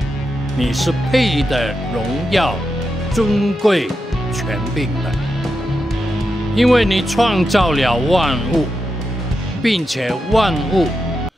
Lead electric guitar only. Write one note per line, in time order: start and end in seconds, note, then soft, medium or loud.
0.79 1.04 G#5 loud
1.05 1.30 G5 medium
1.32 1.57 F#5 medium
1.58 1.83 E5 medium
1.84 2.08 F#5 medium
2.09 2.33 E5 medium
2.33 2.59 C#5 medium
2.59 2.85 B4 medium
2.87 3.12 C#5 medium
3.11 3.36 B4 medium
3.37 3.63 G#4 medium
3.64 3.89 F#4 medium
3.87 4.13 G#4 medium
4.14 4.40 F#4 medium
4.41 4.66 E4 medium
4.95 5.18 E4 medium
5.19 7.47 E4 medium
10.10 10.35 G#5 loud
10.36 10.60 F#5 medium
10.62 10.86 F#5 medium
10.88 11.12 E5 loud
11.15 11.29 F#5 medium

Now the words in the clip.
你是配得荣耀、尊贵、权柄的，因为你创造了万物，并且万物